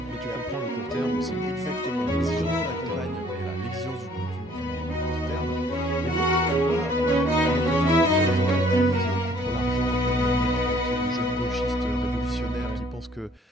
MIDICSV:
0, 0, Header, 1, 6, 480
1, 0, Start_track
1, 0, Key_signature, 5, "major"
1, 0, Tempo, 395257
1, 1081, Time_signature, 3, 2, 24, 8
1, 3475, Tempo, 408441
1, 6355, Tempo, 394477
1, 9715, Tempo, 426439
1, 15685, End_track
2, 0, Start_track
2, 0, Title_t, "Violin section"
2, 0, Program_c, 0, 48
2, 1086, Note_on_c, 0, 75, 53
2, 1306, Note_off_c, 0, 75, 0
2, 2511, Note_on_c, 0, 73, 57
2, 2736, Note_off_c, 0, 73, 0
2, 3490, Note_on_c, 0, 71, 54
2, 3703, Note_off_c, 0, 71, 0
2, 3953, Note_on_c, 0, 71, 44
2, 4176, Note_off_c, 0, 71, 0
2, 4437, Note_on_c, 0, 73, 66
2, 4664, Note_off_c, 0, 73, 0
2, 4668, Note_on_c, 0, 71, 54
2, 4762, Note_off_c, 0, 71, 0
2, 4912, Note_on_c, 0, 70, 58
2, 5146, Note_on_c, 0, 68, 49
2, 5153, Note_off_c, 0, 70, 0
2, 5392, Note_on_c, 0, 75, 50
2, 5394, Note_off_c, 0, 68, 0
2, 5508, Note_off_c, 0, 75, 0
2, 5521, Note_on_c, 0, 71, 46
2, 5632, Note_on_c, 0, 75, 52
2, 5641, Note_off_c, 0, 71, 0
2, 5756, Note_off_c, 0, 75, 0
2, 5761, Note_on_c, 0, 71, 47
2, 5881, Note_off_c, 0, 71, 0
2, 5893, Note_on_c, 0, 75, 52
2, 5999, Note_off_c, 0, 75, 0
2, 6008, Note_on_c, 0, 71, 52
2, 6123, Note_off_c, 0, 71, 0
2, 6133, Note_on_c, 0, 75, 46
2, 6244, Note_off_c, 0, 75, 0
2, 6254, Note_on_c, 0, 71, 48
2, 6354, Note_on_c, 0, 75, 55
2, 6363, Note_off_c, 0, 71, 0
2, 6466, Note_off_c, 0, 75, 0
2, 6470, Note_on_c, 0, 71, 51
2, 6591, Note_on_c, 0, 75, 57
2, 6592, Note_off_c, 0, 71, 0
2, 6704, Note_on_c, 0, 71, 51
2, 6713, Note_off_c, 0, 75, 0
2, 6829, Note_off_c, 0, 71, 0
2, 6843, Note_on_c, 0, 64, 60
2, 6949, Note_on_c, 0, 68, 55
2, 6950, Note_off_c, 0, 64, 0
2, 7055, Note_on_c, 0, 64, 63
2, 7071, Note_off_c, 0, 68, 0
2, 7184, Note_off_c, 0, 64, 0
2, 7185, Note_on_c, 0, 68, 55
2, 7296, Note_on_c, 0, 64, 63
2, 7309, Note_off_c, 0, 68, 0
2, 7416, Note_off_c, 0, 64, 0
2, 7428, Note_on_c, 0, 68, 64
2, 7550, Note_off_c, 0, 68, 0
2, 7560, Note_on_c, 0, 64, 61
2, 7671, Note_on_c, 0, 68, 61
2, 7675, Note_off_c, 0, 64, 0
2, 7790, Note_off_c, 0, 68, 0
2, 7800, Note_on_c, 0, 64, 65
2, 7906, Note_off_c, 0, 64, 0
2, 7924, Note_on_c, 0, 68, 60
2, 8037, Note_off_c, 0, 68, 0
2, 8054, Note_on_c, 0, 64, 64
2, 8163, Note_off_c, 0, 64, 0
2, 8169, Note_on_c, 0, 68, 65
2, 8277, Note_on_c, 0, 75, 69
2, 8281, Note_off_c, 0, 68, 0
2, 8387, Note_off_c, 0, 75, 0
2, 8387, Note_on_c, 0, 71, 65
2, 8510, Note_off_c, 0, 71, 0
2, 8521, Note_on_c, 0, 75, 79
2, 8636, Note_off_c, 0, 75, 0
2, 8644, Note_on_c, 0, 71, 62
2, 8756, Note_off_c, 0, 71, 0
2, 8772, Note_on_c, 0, 75, 81
2, 8872, Note_off_c, 0, 75, 0
2, 8880, Note_on_c, 0, 71, 72
2, 8993, Note_off_c, 0, 71, 0
2, 8993, Note_on_c, 0, 75, 68
2, 9095, Note_on_c, 0, 71, 67
2, 9109, Note_off_c, 0, 75, 0
2, 9220, Note_off_c, 0, 71, 0
2, 9235, Note_on_c, 0, 73, 77
2, 9343, Note_off_c, 0, 73, 0
2, 9361, Note_on_c, 0, 71, 66
2, 9467, Note_on_c, 0, 73, 69
2, 9476, Note_off_c, 0, 71, 0
2, 9590, Note_off_c, 0, 73, 0
2, 9601, Note_on_c, 0, 71, 65
2, 9719, Note_off_c, 0, 71, 0
2, 9721, Note_on_c, 0, 75, 72
2, 9824, Note_off_c, 0, 75, 0
2, 9835, Note_on_c, 0, 71, 64
2, 9947, Note_off_c, 0, 71, 0
2, 9955, Note_on_c, 0, 75, 70
2, 10065, Note_off_c, 0, 75, 0
2, 10067, Note_on_c, 0, 71, 64
2, 10177, Note_on_c, 0, 75, 71
2, 10181, Note_off_c, 0, 71, 0
2, 10288, Note_off_c, 0, 75, 0
2, 10300, Note_on_c, 0, 71, 67
2, 10419, Note_off_c, 0, 71, 0
2, 10427, Note_on_c, 0, 75, 62
2, 10541, Note_on_c, 0, 71, 57
2, 10544, Note_off_c, 0, 75, 0
2, 10656, Note_on_c, 0, 78, 65
2, 10664, Note_off_c, 0, 71, 0
2, 10776, Note_off_c, 0, 78, 0
2, 10790, Note_on_c, 0, 76, 57
2, 10906, Note_on_c, 0, 78, 60
2, 10917, Note_off_c, 0, 76, 0
2, 11039, Note_off_c, 0, 78, 0
2, 11044, Note_on_c, 0, 76, 51
2, 11164, Note_on_c, 0, 78, 75
2, 11168, Note_off_c, 0, 76, 0
2, 14887, Note_off_c, 0, 78, 0
2, 15685, End_track
3, 0, Start_track
3, 0, Title_t, "Violin section"
3, 0, Program_c, 1, 48
3, 110, Note_on_c, 1, 75, 60
3, 591, Note_off_c, 1, 75, 0
3, 604, Note_on_c, 1, 73, 68
3, 836, Note_on_c, 1, 70, 59
3, 842, Note_off_c, 1, 73, 0
3, 1077, Note_off_c, 1, 70, 0
3, 1084, Note_on_c, 1, 71, 63
3, 1544, Note_on_c, 1, 66, 70
3, 1551, Note_off_c, 1, 71, 0
3, 2013, Note_off_c, 1, 66, 0
3, 2027, Note_on_c, 1, 75, 82
3, 2260, Note_on_c, 1, 71, 68
3, 2266, Note_off_c, 1, 75, 0
3, 2503, Note_on_c, 1, 73, 77
3, 2505, Note_off_c, 1, 71, 0
3, 2601, Note_off_c, 1, 73, 0
3, 2737, Note_on_c, 1, 75, 71
3, 2974, Note_on_c, 1, 76, 77
3, 2980, Note_off_c, 1, 75, 0
3, 3208, Note_on_c, 1, 71, 65
3, 3219, Note_off_c, 1, 76, 0
3, 3452, Note_on_c, 1, 70, 55
3, 3462, Note_off_c, 1, 71, 0
3, 3547, Note_off_c, 1, 70, 0
3, 3694, Note_on_c, 1, 68, 52
3, 3922, Note_on_c, 1, 66, 57
3, 3937, Note_off_c, 1, 68, 0
3, 5149, Note_off_c, 1, 66, 0
3, 5386, Note_on_c, 1, 71, 64
3, 5838, Note_off_c, 1, 71, 0
3, 5875, Note_on_c, 1, 75, 67
3, 6342, Note_off_c, 1, 75, 0
3, 6348, Note_on_c, 1, 71, 71
3, 6830, Note_on_c, 1, 73, 79
3, 6831, Note_off_c, 1, 71, 0
3, 7296, Note_on_c, 1, 78, 92
3, 7311, Note_off_c, 1, 73, 0
3, 7773, Note_off_c, 1, 78, 0
3, 7798, Note_on_c, 1, 73, 80
3, 8032, Note_on_c, 1, 70, 76
3, 8034, Note_off_c, 1, 73, 0
3, 8268, Note_off_c, 1, 70, 0
3, 8268, Note_on_c, 1, 71, 88
3, 8365, Note_off_c, 1, 71, 0
3, 8509, Note_on_c, 1, 73, 94
3, 8605, Note_off_c, 1, 73, 0
3, 8734, Note_on_c, 1, 75, 101
3, 8964, Note_on_c, 1, 71, 94
3, 8974, Note_off_c, 1, 75, 0
3, 9212, Note_on_c, 1, 73, 104
3, 9214, Note_off_c, 1, 71, 0
3, 9455, Note_on_c, 1, 76, 95
3, 9461, Note_off_c, 1, 73, 0
3, 9702, Note_off_c, 1, 76, 0
3, 9702, Note_on_c, 1, 75, 104
3, 9936, Note_on_c, 1, 71, 92
3, 9938, Note_off_c, 1, 75, 0
3, 10172, Note_on_c, 1, 73, 96
3, 10173, Note_off_c, 1, 71, 0
3, 10410, Note_on_c, 1, 71, 88
3, 10415, Note_off_c, 1, 73, 0
3, 10500, Note_off_c, 1, 71, 0
3, 10665, Note_on_c, 1, 70, 79
3, 11159, Note_off_c, 1, 70, 0
3, 11170, Note_on_c, 1, 71, 81
3, 14890, Note_off_c, 1, 71, 0
3, 15685, End_track
4, 0, Start_track
4, 0, Title_t, "Viola section"
4, 0, Program_c, 2, 48
4, 122, Note_on_c, 2, 71, 57
4, 574, Note_off_c, 2, 71, 0
4, 603, Note_on_c, 2, 66, 57
4, 1070, Note_off_c, 2, 66, 0
4, 1088, Note_on_c, 2, 68, 64
4, 1558, Note_on_c, 2, 66, 66
4, 1562, Note_off_c, 2, 68, 0
4, 2020, Note_off_c, 2, 66, 0
4, 2036, Note_on_c, 2, 66, 69
4, 2503, Note_off_c, 2, 66, 0
4, 2516, Note_on_c, 2, 68, 71
4, 2987, Note_off_c, 2, 68, 0
4, 2999, Note_on_c, 2, 70, 68
4, 3469, Note_off_c, 2, 70, 0
4, 3479, Note_on_c, 2, 68, 61
4, 3952, Note_off_c, 2, 68, 0
4, 3956, Note_on_c, 2, 66, 49
4, 5167, Note_off_c, 2, 66, 0
4, 5883, Note_on_c, 2, 66, 67
4, 6786, Note_off_c, 2, 66, 0
4, 6828, Note_on_c, 2, 68, 73
4, 7300, Note_off_c, 2, 68, 0
4, 7305, Note_on_c, 2, 70, 81
4, 7777, Note_off_c, 2, 70, 0
4, 7789, Note_on_c, 2, 68, 82
4, 8264, Note_on_c, 2, 71, 93
4, 8272, Note_off_c, 2, 68, 0
4, 8736, Note_off_c, 2, 71, 0
4, 8738, Note_on_c, 2, 66, 89
4, 9210, Note_off_c, 2, 66, 0
4, 9226, Note_on_c, 2, 68, 90
4, 9714, Note_off_c, 2, 68, 0
4, 9718, Note_on_c, 2, 66, 86
4, 10170, Note_off_c, 2, 66, 0
4, 10189, Note_on_c, 2, 71, 98
4, 10669, Note_off_c, 2, 71, 0
4, 10681, Note_on_c, 2, 70, 82
4, 10926, Note_off_c, 2, 70, 0
4, 11182, Note_on_c, 2, 75, 78
4, 11184, Note_on_c, 2, 71, 81
4, 14896, Note_off_c, 2, 75, 0
4, 14897, Note_off_c, 2, 71, 0
4, 15685, End_track
5, 0, Start_track
5, 0, Title_t, "Cello section"
5, 0, Program_c, 3, 48
5, 119, Note_on_c, 3, 63, 69
5, 606, Note_off_c, 3, 63, 0
5, 608, Note_on_c, 3, 61, 70
5, 844, Note_off_c, 3, 61, 0
5, 853, Note_on_c, 3, 58, 67
5, 1086, Note_off_c, 3, 58, 0
5, 1098, Note_on_c, 3, 59, 81
5, 1558, Note_off_c, 3, 59, 0
5, 1575, Note_on_c, 3, 54, 80
5, 2037, Note_off_c, 3, 54, 0
5, 2045, Note_on_c, 3, 63, 80
5, 2275, Note_off_c, 3, 63, 0
5, 2280, Note_on_c, 3, 59, 82
5, 2510, Note_off_c, 3, 59, 0
5, 2524, Note_on_c, 3, 61, 93
5, 2759, Note_off_c, 3, 61, 0
5, 2766, Note_on_c, 3, 63, 85
5, 2859, Note_off_c, 3, 63, 0
5, 3000, Note_on_c, 3, 64, 83
5, 3232, Note_off_c, 3, 64, 0
5, 3237, Note_on_c, 3, 59, 71
5, 3472, Note_off_c, 3, 59, 0
5, 3475, Note_on_c, 3, 58, 62
5, 3712, Note_off_c, 3, 58, 0
5, 3724, Note_on_c, 3, 56, 61
5, 3956, Note_on_c, 3, 54, 58
5, 3957, Note_off_c, 3, 56, 0
5, 4714, Note_off_c, 3, 54, 0
5, 4736, Note_on_c, 3, 56, 51
5, 4840, Note_on_c, 3, 54, 49
5, 4841, Note_off_c, 3, 56, 0
5, 4941, Note_on_c, 3, 52, 45
5, 4948, Note_off_c, 3, 54, 0
5, 5052, Note_off_c, 3, 52, 0
5, 5052, Note_on_c, 3, 54, 50
5, 5162, Note_off_c, 3, 54, 0
5, 5405, Note_on_c, 3, 59, 77
5, 5848, Note_off_c, 3, 59, 0
5, 5879, Note_on_c, 3, 63, 77
5, 6351, Note_on_c, 3, 59, 73
5, 6354, Note_off_c, 3, 63, 0
5, 6818, Note_on_c, 3, 61, 93
5, 6823, Note_off_c, 3, 59, 0
5, 7295, Note_off_c, 3, 61, 0
5, 7296, Note_on_c, 3, 66, 113
5, 7772, Note_off_c, 3, 66, 0
5, 7780, Note_on_c, 3, 61, 91
5, 8018, Note_on_c, 3, 58, 91
5, 8025, Note_off_c, 3, 61, 0
5, 8266, Note_off_c, 3, 58, 0
5, 8266, Note_on_c, 3, 59, 99
5, 8504, Note_on_c, 3, 61, 112
5, 8510, Note_off_c, 3, 59, 0
5, 8741, Note_off_c, 3, 61, 0
5, 8749, Note_on_c, 3, 63, 123
5, 8982, Note_off_c, 3, 63, 0
5, 8984, Note_on_c, 3, 59, 110
5, 9224, Note_off_c, 3, 59, 0
5, 9226, Note_on_c, 3, 61, 112
5, 9468, Note_off_c, 3, 61, 0
5, 9471, Note_on_c, 3, 64, 118
5, 9712, Note_on_c, 3, 63, 116
5, 9715, Note_off_c, 3, 64, 0
5, 9938, Note_off_c, 3, 63, 0
5, 9946, Note_on_c, 3, 59, 102
5, 10036, Note_off_c, 3, 59, 0
5, 10172, Note_on_c, 3, 61, 109
5, 10262, Note_off_c, 3, 61, 0
5, 10421, Note_on_c, 3, 59, 98
5, 10660, Note_off_c, 3, 59, 0
5, 10668, Note_on_c, 3, 58, 79
5, 11160, Note_off_c, 3, 58, 0
5, 11171, Note_on_c, 3, 59, 94
5, 14890, Note_off_c, 3, 59, 0
5, 15685, End_track
6, 0, Start_track
6, 0, Title_t, "Double bass section"
6, 0, Program_c, 4, 48
6, 1078, Note_on_c, 4, 39, 62
6, 1478, Note_off_c, 4, 39, 0
6, 2501, Note_on_c, 4, 40, 75
6, 2908, Note_off_c, 4, 40, 0
6, 3478, Note_on_c, 4, 41, 57
6, 3872, Note_off_c, 4, 41, 0
6, 3946, Note_on_c, 4, 42, 56
6, 4352, Note_off_c, 4, 42, 0
6, 4936, Note_on_c, 4, 42, 50
6, 5330, Note_off_c, 4, 42, 0
6, 5401, Note_on_c, 4, 39, 63
6, 6784, Note_off_c, 4, 39, 0
6, 6839, Note_on_c, 4, 40, 72
6, 8246, Note_off_c, 4, 40, 0
6, 8263, Note_on_c, 4, 39, 87
6, 9202, Note_off_c, 4, 39, 0
6, 9224, Note_on_c, 4, 40, 89
6, 9712, Note_on_c, 4, 42, 92
6, 9713, Note_off_c, 4, 40, 0
6, 10894, Note_off_c, 4, 42, 0
6, 11179, Note_on_c, 4, 35, 84
6, 14894, Note_off_c, 4, 35, 0
6, 15685, End_track
0, 0, End_of_file